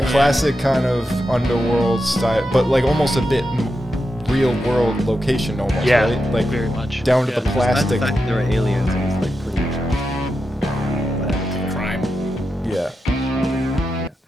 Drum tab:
CC |----------------|----------------|x---------------|----------------|
HH |o-o-o-o-o-o-o-o-|o-o-o-o-o-o-o-o-|----o---o---o---|o---o---o---o---|
SD |----o-------o---|----o-------o---|---oo-------o---|-o--o-------o---|
BD |o-o-----o-------|o-o---o-o-------|o---------o---o-|o-o---o-o-------|

CC |x---------------|
HH |----o---o---o---|
SD |----o-------o---|
BD |o---------o---o-|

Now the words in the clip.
Yeah. Classic kind of underworld style, but like almost a bit m- real world location, almost yeah, right? Like very much down to yeah. the Besides the plastic. fact that there were aliens, it was like pretty much just normal, like I know what I'd expect from crime. normal meat Yeah, shop to look like. Yeah,